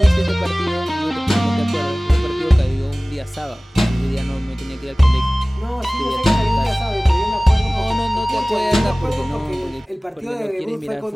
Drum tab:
RD |xxxxxxxxxxxx|xxxxxxxxxxxx|
SD |---o-o---o--|---o-----o--|
BD |o----oo-----|o----oo-----|